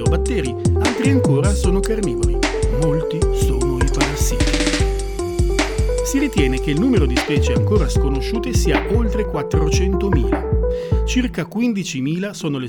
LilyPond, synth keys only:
\new Staff \with { instrumentName = "Synth keys" } { \time 4/4 \key a \minor \tempo 4 = 152 g'4 f'8. g'8 a'8 b'4~ b'16 | g'4 f'8. g'8 a'8 b'16 b'8 a'8 | g'4 f'8. g'8 a'8 b'4~ b'16 | g'4 f'8. g'8 a'8 b'16 b'8 a'8 |
g'4 f'8. g'8 a'8 b'4~ b'16 | g'4 f'8. g'8 a'8 b'16 b'8 a'8 | g'4 f'8. g'8 a'8 b'8. a'8 | r1 | }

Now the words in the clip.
o batteri, altri ancora sono carnivori. Molti sono i parassiti. Si ritiene che il numero di specie ancora sconosciute sia oltre 400.000. Circa 15.000 sono le